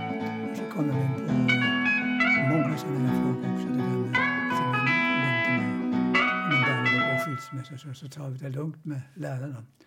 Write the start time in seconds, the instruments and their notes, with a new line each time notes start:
Already playing: clean electric guitar F#5
0.09 steel-string acoustic guitar A3 C#4 E4
0.20 steel-string acoustic guitar A2 E3 A3 C#4 E4
0.43 steel-string acoustic guitar A3 C#4 E4
0.55 steel-string acoustic guitar E3 A3 C#4 E4
0.79 steel-string acoustic guitar A3 C#4 E4
0.92 steel-string acoustic guitar A2 E3 A3 C#4 E4
1.15 steel-string acoustic guitar A3 C#4 E4
1.28 steel-string acoustic guitar E2 B2 E3 G#3 B3 E4
1.49 steel-string acoustic guitar G#3 B3 E4, clean electric guitar F#5
1.53 steel-string acoustic guitar E3
1.61 steel-string acoustic guitar E2 B2 E3 G#3 B3, clean electric guitar C#5
1.66 steel-string acoustic guitar E4
1.86 steel-string acoustic guitar E3 G#3 B3 E4, clean electric guitar G#5
1.98 steel-string acoustic guitar E3 G#3, clean electric guitar F#5
2.02 steel-string acoustic guitar B3 E4
2.20 steel-string acoustic guitar B3 E4, clean electric guitar F#5
2.25 steel-string acoustic guitar E3 G#3
2.34 steel-string acoustic guitar E2 B2 E3 G#3 B3 E4, clean electric guitar E5
2.58 steel-string acoustic guitar E3 G#3 B3 E4
2.71 steel-string acoustic guitar B2 F#3 B3 D#4 F#4
2.95 steel-string acoustic guitar B3 D#4 F#4
3.06 steel-string acoustic guitar B2 F#3 B3 D#4 F#4
3.30 steel-string acoustic guitar B3 D#4 F#4
3.42 steel-string acoustic guitar F#3 B3 D#4 F#4
3.65 steel-string acoustic guitar B3 D#4 F#4
3.78 steel-string acoustic guitar B2 F#3 B3 D#4 F#4
4.02 steel-string acoustic guitar B3 D#4 F#4
4.15 steel-string acoustic guitar E2 B2 E3 B3 E4 G#4, clean electric guitar C#5
4.37 steel-string acoustic guitar E3 B3 E4 G#4
4.50 steel-string acoustic guitar E2 B2 E3 B3 E4 G#4, clean electric guitar B4
4.73 steel-string acoustic guitar E3 B3 E4 G#4, clean electric guitar G#4
4.85 steel-string acoustic guitar E3 B3 E4 G#4, clean electric guitar E4
5.09 steel-string acoustic guitar E3 B3 E4 G#4
5.20 steel-string acoustic guitar E2 B2 E3 B3 E4 G#4
5.44 steel-string acoustic guitar E3 B3 E4 G#4
5.56 steel-string acoustic guitar B2 F#3 B3 D#4 F#4
5.80 steel-string acoustic guitar B3 D#4 F#4
5.92 steel-string acoustic guitar B2 F#3 B3 D#4 F#4
6.14 steel-string acoustic guitar F#4, clean electric guitar D#5 F#5
6.27 steel-string acoustic guitar F#3 B3 D#4 F#4, clean electric guitar D#5 F#5
6.50 steel-string acoustic guitar B3 D#4 F#4, clean electric guitar D#5 F#5
6.62 steel-string acoustic guitar B2 F#3 B3 D#4 F#4, clean electric guitar A4 C#5
6.86 steel-string acoustic guitar D#4 F#4, clean electric guitar E5
6.90 steel-string acoustic guitar B3
6.98 steel-string acoustic guitar E2 B2 E3 B3 E4 G#4, clean electric guitar E5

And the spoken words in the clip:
Och så kommer de in på eh, många sådana här frågor också. Det där med, som jag nämnde med om en lärare är skilsmässa så, så tar vi det lugnt med lärarna.